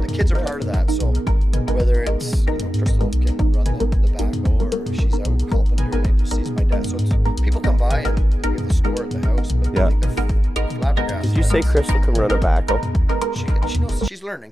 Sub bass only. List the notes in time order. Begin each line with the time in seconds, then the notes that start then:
0.21 D#2
1.00 B1
1.27 G#1
1.68 G#1
2.06 G#1
2.47 G#1
2.74 G#2
3.13 B1
3.39 G#1
3.80 G#1
4.19 G#1
4.45 D#2
5.25 B1
5.52 G#1
5.93 G#1
6.31 G#1
6.72 G#1
6.99 G#2
7.37 B1
7.64 G#1
8.05 G#1
8.44 G#1
8.70 D#2
9.50 B1
9.76 G#1
10.17 G#1
10.56 G#1
10.97 G#1
11.24 G#2
11.62 B1
11.89 G#1
12.30 G#1
12.68 G#1
12.95 D#2
13.62 G#1
13.75 D#2
13.89 F#1
14.01 G#1